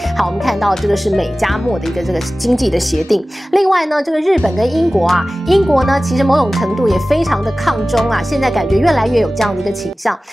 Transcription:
Already playing: G3 A#3 F4
0.04 D#2 D#3 F5, kick
0.09 G4
0.26 A#3
0.40 G3 D#4 F4 D5
0.45 G4
0.61 A#3
0.77 D#2 F4, clap
0.93 G4 D5
1.12 A#1 F4 D#5
1.33 G4
1.48 C2 C3 C4 G4 D#5, kick
1.52 G4
1.68 C4
1.86 G4, clap
2.04 C2 C4
2.22 D#4, clap
2.41 G4
2.59 C2 D#4
2.77 G4
2.94 kick, crash
4.38 F2, kick, crash
4.58 C4
4.74 A3, tambourine
4.93 F2 C4
5.09 F3 F6, clap
5.28 A4
5.46 D#2 C4, tambourine
5.63 A3
5.81 F2 D6, kick
5.99 C4
6.17 A3, tambourine
6.34 C4
6.53 F3, clap
6.57 C6
6.70 A4
6.88 G1 G2 C6, kick, tambourine
7.07 A#3
7.24 G1 G2 D6
7.43 D4
7.60 A#3, tambourine
7.78 A1 D4
7.97 G1 G3 D6, clap
8.15 G4
8.34 D4, tambourine
8.53 A#3
8.70 G1 G2, kick
8.88 D4
9.06 A#3, tambourine
9.24 D4
9.42 G3, clap
9.60 G4
9.78 A1 D4, tambourine

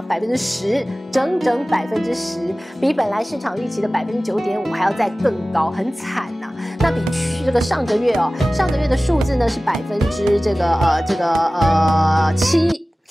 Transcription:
Already playing: F#3 A3 C#4 F#4
0.33 E2 B2 F#3 G#3 B3 E4
0.86 F#3 G#3 B3 E4
1.13 F#3 G#3 B3 E4
1.41 F#3 G#3 B3 D#4 E4
1.67 F#3 G#3 B3 D#4 E4
1.95 E2 B2 F#3 G#3 B3 E4
2.48 F#3 G#3 B3 E4
2.75 F#3 G#3 B3 E4
3.03 F#3 G#3 B3 E4
3.29 F#3 G#3 B3 E4
3.56 A2 E3 A3 C4 E4
4.08 E3 A3 C4 E4
4.37 A3 C4 E4 F#4
4.65 E3 A3 C4 E4
4.91 A3 C4 E4
5.18 F#2 C#3 F#3 A3 C#4 F#4
5.72 F#3 A3 C#4 F#4
6.00 F#3 A3 C#4 F#4
6.26 F#3 A3 C#4 F#4
6.52 F#3 A3 C#4 F#4
6.79 E2 B2 E3 B3 C#4 G#4 B4, cajon bass, kick, ride
6.94 cajon slap
7.07 cajon slap
7.32 E3 B3 C#4 G#4, ride
7.61 cajon bass, cajon slap
7.85 E3 B3 C#4 G#4, snare, ride
8.12 E3 B3 C#4 G#4, cajon slap
8.38 B1 E2 B2 E3 B3 C#4 G#4 D#5, kick, cajon bass, ride
8.55 cajon slap
8.68 cajon slap, ride
8.92 E3 B3 C#4 G#4, ride
9.19 E3 B3 C#4 G#4, cajon bass, cajon slap
9.47 E3 B3 C#4 G#4, snare, ride
9.73 E3 B3 C#4 G#4, cajon slap
10.00 D#2 D#3 B3 D#4 F#4 D#5, cajon bass, kick, ride
10.14 cajon slap
10.27 cajon slap
10.54 D#3 B3 D#4 F#4, ride
10.81 B3 D#4 F#4 F#5, cajon bass
11.08 D#3 B3 D#4 F#4, snare, ride
11.35 B3 D#4 F#4, cajon slap
11.61 F#2 D#3 B3 D#4 F#4 D#5, kick, cajon bass, ride
11.88 cajon slap, ride
12.02 cajon slap
12.15 D#3 B3 D#4 F#4, ride
12.42 B3 D#4 F#4 C#5, cajon bass, cajon slap
12.69 B1 D#3, snare, ride

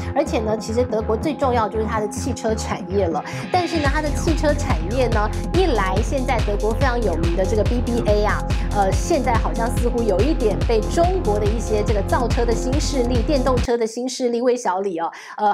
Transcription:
Already playing: F3 C4 F4 C5 G#5
0.05 F2
0.26 D#2, mid tom
0.47 F3
0.58 mid tom
0.68 F2
0.79 F2
0.90 mid tom
1.00 D#2
1.21 F3, mid tom
1.43 F2
1.53 F2, mid tom
1.74 D#2
1.85 mid tom
1.95 F3
2.16 F2, mid tom
2.27 F2
2.48 D#2, mid tom
2.69 F3
2.80 mid tom
2.90 F2
3.01 F2, reverse cymbal
3.12 mid tom
3.33 C3
3.43 mid tom
3.54 G#2
3.75 F2, mid tom
3.85 F2 F3 C4, kick, snare, closed hi-hat, mid tom, crash, impact
3.96 F1
4.06 F1 D#2, open hi-hat
4.17 F1, closed hi-hat, mid tom
4.28 F3, kick, snare, closed hi-hat
4.38 F2
4.49 F1 F2, open hi-hat, mid tom
4.59 F1 F2, closed hi-hat
4.70 kick, snare, closed hi-hat
4.80 F1 D#2, mid tom
4.91 F1, open hi-hat
5.02 F1 F3, closed hi-hat
5.12 kick, snare, closed hi-hat, mid tom
5.23 F1 F2
5.33 F1 F2, open hi-hat
5.44 F1, closed hi-hat, mid tom
5.54 D#2, kick, snare, closed hi-hat
5.65 F1
5.75 F1 F3, open hi-hat, mid tom
5.86 F1, closed hi-hat
5.96 F2, kick, snare, closed hi-hat
6.07 F1 F2, mid tom
6.18 F1, open hi-hat
6.28 F1 D#2, closed hi-hat
6.39 kick, snare, closed hi-hat, mid tom
6.50 G1 F3
6.60 F1, open hi-hat
6.71 F1 F2, closed hi-hat, mid tom
6.81 F2, kick, snare, closed hi-hat
6.92 D#1
7.02 D#1 D#2, open hi-hat, mid tom
7.13 D#1, closed hi-hat
7.23 F3, kick, snare, closed hi-hat
7.34 F1, mid tom
7.44 F1 F2, open hi-hat
7.55 F1 F2, closed hi-hat
7.66 kick, snare, closed hi-hat, mid tom
7.76 D#2 F2
7.87 F1, open hi-hat
7.97 F1 F3, closed hi-hat, mid tom
8.08 kick, snare, closed hi-hat
8.19 F1 F2
8.29 F1 F2, open hi-hat, mid tom
8.40 F1, closed hi-hat
8.50 D#2, kick, snare, closed hi-hat
8.61 F1, mid tom
8.71 F1 F3, open hi-hat
8.82 F1, closed hi-hat
8.92 F2, kick, snare, closed hi-hat, mid tom
9.03 F1 F2
9.13 F1, open hi-hat
9.24 F1 D#2, closed hi-hat, mid tom
9.35 kick, snare, closed hi-hat
9.45 F1 F3
9.56 F1, open hi-hat, mid tom
9.66 F1 F2, closed hi-hat
9.77 kick, snare, closed hi-hat
9.88 G1, mid tom
9.98 F1 F2, open hi-hat
10.09 F1, closed hi-hat
10.19 F2, kick, snare, closed hi-hat, mid tom
10.30 F1
10.40 F1 G#3, open hi-hat
10.51 F1 C3, closed hi-hat, mid tom
10.61 F2, kick, snare, closed hi-hat, mid tom
10.72 F1
10.82 F1 D#2, open hi-hat
10.93 F1, closed hi-hat, mid tom
11.04 F3, kick, snare, closed hi-hat
11.14 F2
11.25 F1 F2, open hi-hat, mid tom
11.35 F1 F2, closed hi-hat
11.46 kick, snare, closed hi-hat
11.56 F1 D#2, mid tom
11.67 F1, open hi-hat
11.78 F1 F3, closed hi-hat
11.88 kick, snare, closed hi-hat, mid tom
11.99 F1 F2
12.09 F1 F2, open hi-hat
12.20 F1, closed hi-hat, mid tom
12.30 D#2, kick, snare, closed hi-hat
12.41 F1
12.52 F1 F3, open hi-hat, mid tom
12.62 F1, closed hi-hat
12.73 F2, kick, snare, closed hi-hat
12.83 F1 F2, mid tom
12.94 F1, open hi-hat
13.04 F1 D#2, closed hi-hat
13.15 kick, snare, closed hi-hat, mid tom
13.26 G1 F3
13.36 F1, open hi-hat
13.47 F1 F2, closed hi-hat, mid tom
13.57 F2, kick, snare, closed hi-hat

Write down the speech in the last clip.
而且呢，其实德国最重要就是它的汽车产业了，但是呢，它的汽车产业呢，一来现在德国非常有名的这个 BBA 啊，呃，现在好像似乎有一点被中国的一些这个造车的新势力、电动车的新势力魏小李哦，呃。